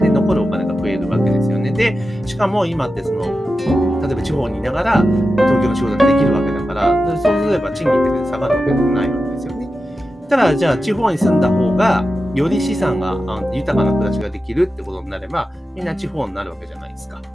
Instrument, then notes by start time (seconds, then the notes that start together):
grand piano
Already playing: F2 D#3 G3 A3 D#4
0.53 C4
0.85 D4
1.12 A#2 G3
1.19 C4
1.23 D4
2.84 A#4
3.05 A4
3.26 G4
3.47 F4
3.66 D#2 D#3 C#4
3.71 F#4
4.32 A#4
4.64 C5
4.94 G#2 D#3 F#3 A#3 D#4 F4
5.38 C4 C5
6.00 C#4 C#5
6.19 D#3 G#3
6.24 F4
6.82 F4 F5
7.25 D#4 D#5
7.86 C4 C5
7.91 F4 G4
8.41 C#5
8.50 D4 D5
8.66 C#3
8.71 B3 D4
8.78 F4
10.41 C#4 F4 G4
11.21 F#2 F#3 A#3
11.26 D#4
12.48 F#3 C#4
12.80 F#4
13.11 A#4
13.41 C5
13.72 C3 G3 A#3
13.77 D#4